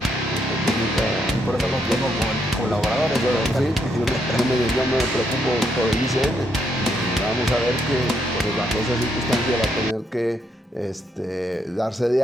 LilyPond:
<<
  \new Staff \with { instrumentName = "Distorted electric guitar" } { \clef bass \time 4/4 \key c \minor \tempo 4 = 97 <c, g, c>4 <ees, bes, ees>8 <c, g, c>8 <c, g,>8 <f, c f>8 <bes, f bes>8 <g, d g>8 | <c, g,>8 <c, g, c>8 <g, d g>8 <c, g,>8 <c, g,>8 <ees, bes, ees>4 <f, c f>8 | <c, g, c>4 <ees, bes, ees>8 <c, g, c>8 <c, g,>8 <f, c f>8 <bes, f bes>8 <g, d g>8 | <ees, bes, ees>4 <f, c f>8 <bes, f bes>8 <ees, bes, ees>4 <f, c f>8 <c, g, c>8 | }
  \new Staff \with { instrumentName = "Picked electric bass" } { \clef bass \time 4/4 \key c \minor c,,4 ees,,8 c,,8 c,,8 f,,8 bes,,8 g,,8 | c,,8 c,,8 g,,8 c,,8 c,,8 ees,,4 f,,8 | c,,4 ees,,8 c,,8 c,,8 f,,8 bes,,8 g,,8 | ees,,4 f,,8 bes,,8 ees,,4 f,,8 c,,8 | }
  \new DrumStaff \with { instrumentName = "Drums" } \drummode { \time 4/4 <bd cymr>8 cymr8 <cymr sn>8 <bd cymr>8 <bd cymr>8 <bd cymr>8 <cymr sn>8 <bd cymr>8 | <bd cymr>8 <bd cymr>8 <cymr sn>8 <bd cymr>8 <bd cymr>8 <bd cymr>8 <cymr sn>8 <bd cymr>8 | <cymc bd>8 cymr8 <cymr sn>8 <bd cymr>8 <bd cymr>8 <bd cymr>8 <cymr sn>8 <bd cymr>8 | <bd cymr>8 cymr8 <cymr sn>8 <bd cymr>8 <bd cymr>8 cymr8 <cymr sn>8 <bd cymr>8 | }
>>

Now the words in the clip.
No, pues yo nunca... Y por eso no eh, tengo como colaboradores. Bueno, pues sí, pues yo, no, yo me, yo me preocupo por el ICN y vamos a ver que pues bajo esa circunstancia va a tener que este, darse de